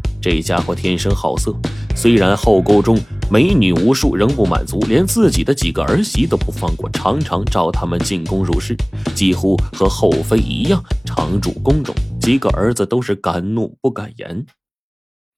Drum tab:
CC |--------------x-|----------------|----------------|----------------|
HH |x-x-x-x-x-x-x---|x-x-x-x-x-x-x-x-|x-x-x-x-x-x-x-o-|x-x-x-x-x-x-x-x-|
SD |----o-------o---|----o-------o---|-o--o-------o---|-o--o-------o---|
BD |o-o-----o-o---o-|--o-----o-o---o-|--o-----o-o---o-|o-o-----o-o-----|

CC |----------------|----------------|
HH |x-x-x-x-x-x-x-x-|x-x-x-x-x-x-x-x-|
SD |----o----o--o---|----o----o--o---|
BD |o-o-----o-o---o-|--o-----o-o---o-|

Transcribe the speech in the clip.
这家伙天生好色，虽然后宫中美女无数，仍不满足，连自己的几个儿媳都不放过，常常召他们进宫入室，几乎和后妃一样常驻宫中。几个儿子都是敢怒不敢言。